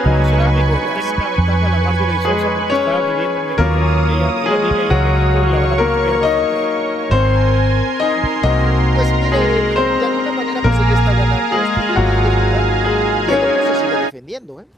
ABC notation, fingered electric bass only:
X:1
M:4/4
L:1/16
Q:"Swing 16ths" 1/4=68
K:Ebm
V:1 name="Fingered electric bass" clef=bass
D,,4 z2 F,,6- F,, z3 | E,,4 z2 D,,6- D,, z3 | A,,,4 z2 =C,,6- C,, z3 | B,,,4 z2 A,,,6- A,,, z3 |]